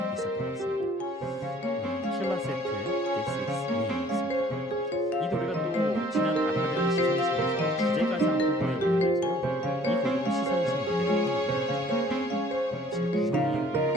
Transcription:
0.00 0.13 G3 medium
0.00 0.12 C4 medium
0.00 0.76 G4 medium
0.00 0.76 C5 medium
0.00 0.25 D#5 medium
0.17 0.32 C4 soft
0.17 0.45 A#4 medium
0.17 0.46 A#4 medium
0.39 0.55 C3 medium
0.39 0.54 C4 soft
0.60 0.74 C4 soft
0.60 0.86 G4 medium
0.60 0.87 G4 medium
0.80 1.07 F4 medium
1.00 1.15 C#4 soft
1.00 4.87 G#4 medium
1.00 4.87 C#5 medium
1.00 1.27 G#5 medium
1.21 1.37 C3 medium
1.21 1.37 C#4 soft
1.21 1.48 C5 medium
1.42 1.57 C#3 medium
1.42 1.56 C#4 soft
1.42 1.69 F5 medium
1.62 1.78 A#3 medium
1.62 1.77 C#4 soft
1.62 1.89 C#5 medium
1.83 1.99 C4 medium
1.83 1.98 C#4 medium
2.03 2.19 G#3 medium
2.03 2.30 C#4 medium
2.03 2.18 C#4 medium
2.03 2.30 F5 medium
2.24 2.38 C#4 medium
2.24 2.51 C5 medium
2.44 2.60 C3 medium
2.44 2.59 C#4 medium
2.65 2.79 C#4 medium
2.65 2.92 G#4 medium
2.86 3.00 C#4 medium
2.86 3.12 F4 medium
2.86 3.13 C#5 medium
3.06 3.21 C#4 medium
3.06 3.33 G#5 medium
3.27 3.42 C3 medium
3.27 3.42 C#4 medium
3.27 3.54 C5 medium
3.47 3.63 C#3 medium
3.47 3.62 C#4 medium
3.47 3.74 F5 medium
3.68 3.83 A#3 medium
3.68 3.82 C#4 medium
3.68 3.95 C#5 medium
3.88 4.04 C4 medium
3.88 4.03 C#4 medium
4.09 4.25 G#3 medium
4.09 4.23 C#4 medium
4.09 4.36 C#4 medium
4.09 4.36 F5 medium
4.29 4.44 C#4 medium
4.29 4.57 C5 medium
4.50 4.66 C3 medium
4.50 4.65 C#4 soft
4.71 4.85 C#4 soft
4.71 4.98 G#4 medium
4.92 5.18 F4 medium
4.92 5.18 C#5 medium
5.12 5.27 C4 soft
5.12 8.98 G4 medium
5.12 8.98 C5 medium
5.12 5.39 F5 medium
5.32 5.48 C3 medium
5.32 5.47 C4 soft
5.32 5.59 A#4 medium
5.53 5.68 D#3 medium
5.53 5.68 C4 soft
5.53 5.80 D#5 medium
5.73 5.89 G#3 medium
5.73 5.88 C4 medium
5.73 6.00 C5 medium
5.95 6.10 A#3 medium
5.95 6.09 C4 medium
6.15 6.30 G3 medium
6.15 6.29 C4 medium
6.15 6.41 D#4 medium
6.15 6.41 D#5 medium
6.35 6.50 C4 medium
6.35 6.62 A#4 medium
6.56 6.71 C3 medium
6.56 6.70 C4 medium
6.76 6.91 F3 medium
6.76 6.91 C4 medium
6.76 7.03 G4 medium
6.97 7.12 C4 medium
6.97 7.24 F4 medium
6.97 7.24 C5 medium
7.18 7.32 C4 medium
7.18 7.44 F5 medium
7.37 7.53 C3 medium
7.37 7.53 C4 medium
7.37 7.65 A#4 medium
7.58 7.74 D#3 medium
7.58 7.73 C4 medium
7.58 7.85 D#5 medium
7.78 7.94 G#3 medium
7.78 7.94 C4 medium
7.78 8.06 C5 medium
7.99 8.15 A#3 medium
7.99 8.14 C4 medium
8.19 8.35 G3 medium
8.19 8.35 C4 medium
8.19 8.47 D#4 medium
8.19 8.47 D#5 medium
8.40 8.55 C4 medium
8.40 8.67 A#4 medium
8.61 8.76 C3 medium
8.61 8.76 C4 soft
8.81 8.97 F3 medium
8.81 8.96 C4 soft
8.81 9.08 G4 medium
9.01 9.29 F4 medium
9.01 9.29 C5 medium
9.22 9.37 C#4 soft
9.22 13.09 G#4 medium
9.22 13.09 C#5 medium
9.22 9.49 G#5 medium
9.43 9.59 C3 medium
9.43 9.58 C#4 soft
9.43 9.70 C5 medium
9.63 9.79 C#3 medium
9.63 9.78 C#4 soft
9.63 9.90 F5 medium
9.84 9.99 A#3 medium
9.84 9.99 C#4 medium
9.84 10.11 C5 medium
9.84 10.11 C#5 medium
10.05 10.20 C4 medium
10.05 10.19 C#4 medium
10.25 10.41 G#3 medium
10.25 10.52 C#4 medium
10.25 10.40 C#4 medium
10.25 10.52 F5 medium
10.45 10.60 C#4 medium
10.45 10.73 C5 medium
10.66 10.82 C3 medium
10.66 10.80 C#4 medium
10.87 11.03 F3 medium
10.87 11.01 C#4 medium
10.87 11.14 G#4 medium
11.07 11.23 G#3 medium
11.07 11.22 C#4 medium
11.07 11.34 F4 medium
11.07 11.34 C#5 medium
11.27 11.42 C#4 medium
11.27 11.55 G#5 medium
11.48 11.64 C3 medium
11.48 11.63 C#4 medium
11.48 11.75 C5 medium
11.68 11.85 C#3 medium
11.68 11.83 C#4 medium
11.68 11.96 F5 medium
11.89 12.05 A#3 medium
11.89 12.04 C#4 medium
11.89 12.16 C5 medium
11.89 12.16 C#5 medium
12.10 12.26 C4 medium
12.10 12.25 C#4 medium
12.30 12.46 G#3 medium
12.30 12.57 C#4 medium
12.30 12.45 C#4 medium
12.30 12.57 F5 medium
12.51 12.66 C#4 soft
12.51 12.78 C5 medium
12.72 12.87 C3 medium
12.72 12.87 C#4 soft
12.92 13.08 F3 medium
12.92 13.07 C#4 soft
12.92 13.19 G#4 medium
13.13 13.28 G#3 medium
13.13 13.40 F4 medium
13.13 13.40 C#5 medium
13.33 13.49 C#3 medium
13.33 13.60 D#4 medium
13.33 13.96 F4 medium
13.33 13.96 A#4 medium
13.33 13.61 F5 medium
13.54 13.69 C3 medium
13.74 13.90 C#3 medium
13.74 13.96 A#4 medium
13.74 13.96 D#5 medium

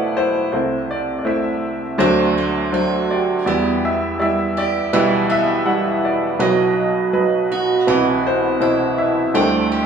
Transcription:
0.00 0.49 B1 medium
0.00 0.49 B2 medium
0.00 0.53 A3 medium
0.00 0.18 E4 medium
0.00 0.51 A4 medium
0.00 0.55 B4 medium
0.00 0.17 C5 medium
0.00 0.18 D5 medium
0.00 0.55 E5 medium
0.00 0.55 F#5 medium
0.17 0.51 E4 medium
0.17 0.51 C5 medium
0.52 1.96 C2 medium
0.52 1.96 C3 medium
0.52 1.08 A3 medium
0.52 1.08 E4 medium
0.52 1.08 C5 medium
0.91 1.17 D5 medium
1.19 1.26 D5 medium
1.25 1.81 A3 medium
1.25 1.81 E4 medium
1.25 1.81 C5 medium
1.25 1.78 E5 medium
1.98 3.42 D2 medium
1.98 3.42 D3 medium
1.98 2.54 F#3 loud
1.98 2.37 A3 medium
1.98 2.54 D4 medium
1.98 2.54 C5 loud
2.38 3.47 A3 soft
2.72 3.28 F#3 medium
2.72 3.28 D4 medium
2.72 3.54 F#4 medium
2.72 3.28 C5 medium
3.11 4.54 G4 medium
3.11 3.44 D5 medium
3.46 4.89 E2 medium
3.46 4.89 E3 medium
3.46 4.01 G3 medium
3.46 5.01 B3 medium
3.46 4.01 E4 medium
3.46 4.01 D5 medium
3.85 4.18 E5 medium
4.19 4.75 G3 medium
4.19 4.74 E4 medium
4.19 4.57 D5 medium
4.19 4.58 E5 medium
4.57 5.01 G4 medium
4.57 4.95 D5 medium
4.93 6.36 B1 medium
4.93 6.36 B2 medium
4.93 6.40 E3 medium
4.93 5.48 G3 medium
4.93 5.48 E4 medium
4.93 6.37 G4 medium
4.93 5.48 B4 medium
4.93 5.30 E5 medium
5.30 6.47 B3 medium
5.30 6.06 E5 loud
5.65 6.21 G3 medium
5.65 6.21 E4 medium
5.65 6.21 F#5 medium
6.05 6.42 D5 medium
6.39 7.83 B1 medium
6.39 7.83 B2 medium
6.39 6.95 F#3 medium
6.39 7.88 F#3 medium
6.39 6.95 D#4 medium
6.39 7.85 F#4 medium
6.39 6.95 B4 medium
6.39 7.47 D#5 medium
7.13 7.69 F#3 medium
7.13 7.69 D#4 medium
7.13 7.69 B4 medium
7.52 7.95 F#4 medium
7.87 9.31 C2 medium
7.87 8.43 B2 medium
7.87 9.31 C3 medium
7.87 9.42 E3 medium
7.87 7.90 E4 medium
7.87 8.43 B4 medium
7.91 8.59 E4 medium
8.27 8.59 C5 medium
8.60 9.16 B2 medium
8.60 9.16 E4 medium
8.60 9.42 E4 soft
8.60 9.16 C5 medium
8.98 9.32 E5 medium
9.34 9.85 D2 medium
9.34 9.85 D3 medium
9.34 9.85 G3 medium
9.34 9.85 A3 medium
9.34 9.85 D4 medium
9.34 9.85 C5 medium
9.34 9.84 G5 medium
9.72 9.85 G4 medium

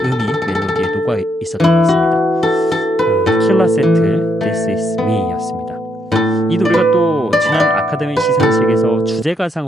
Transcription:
0.00 1.05 B2 soft
0.04 0.11 A4 soft
0.12 0.19 A4 soft
0.19 0.27 A4 soft
0.28 0.33 A4 soft
0.34 0.41 A4 soft
0.42 0.48 A4 soft
0.48 0.55 A4 soft
0.55 0.61 A4 soft
0.62 0.68 A4 soft
0.68 0.75 A4 soft
0.75 0.83 A4 soft
0.83 2.42 A4 soft
1.60 3.82 E3 soft
1.64 4.25 E4 medium
1.89 4.32 F#4 medium
2.43 2.71 A4 medium
2.72 3.27 A4 medium
2.99 5.04 B4 medium
3.26 6.10 A2 soft
3.26 4.38 A4 medium
3.83 6.14 E3 soft
4.38 6.73 A3 soft
4.38 4.58 G#4 medium
4.58 4.77 G4 medium
4.77 5.52 F#4 medium
4.98 7.31 B3 soft
6.12 8.38 A2 medium
6.12 8.35 A4 medium
6.65 7.32 D5 medium
6.74 8.16 B4 medium
7.33 7.59 D5 medium
7.41 8.63 D6 soft
7.45 8.93 A5 soft
7.45 8.80 B5 soft
7.52 9.22 E5 medium
7.52 9.12 F#5 soft
7.60 9.22 D5 medium
8.16 9.22 B4 medium
8.40 9.22 A2 medium
8.40 9.22 A4 medium

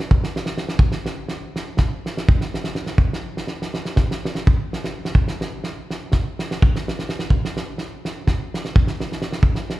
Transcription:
0.11 kick medium
0.24 snare soft
0.36 snare soft
0.46 snare soft
0.58 snare soft
0.69 snare soft
0.79 kick medium
0.92 snare soft
1.06 snare soft
1.28 snare soft
1.56 snare soft
1.77 kick medium
1.77 snare soft
2.06 snare soft
2.17 snare soft
2.29 kick medium
2.41 snare soft
2.54 snare soft
2.64 snare soft
2.75 snare soft
2.86 snare soft
2.98 kick medium
3.13 snare soft
3.37 snare soft
3.47 snare soft
3.62 snare soft
3.74 snare soft
3.85 snare soft
3.96 kick medium
3.96 snare soft
4.11 snare soft
4.25 snare soft
4.35 snare soft
4.47 kick medium
4.73 snare soft
4.84 snare soft
5.05 snare soft
5.15 kick medium
5.28 snare soft
5.41 snare soft
5.64 snare soft
5.90 snare soft
6.12 kick medium
6.12 snare soft
6.39 snare soft
6.51 snare soft
6.62 kick loud
6.76 snare soft
6.88 snare soft
6.99 snare soft
7.09 snare soft
7.19 snare soft
7.30 kick medium
7.45 snare soft
7.57 snare soft
7.78 snare soft
8.05 snare soft
8.27 kick medium
8.27 snare soft
8.54 snare soft
8.65 snare soft
8.76 kick loud
8.87 snare soft
9.00 snare soft
9.12 snare soft
9.22 snare soft
9.32 snare soft
9.43 kick medium
9.55 snare soft
9.70 snare soft

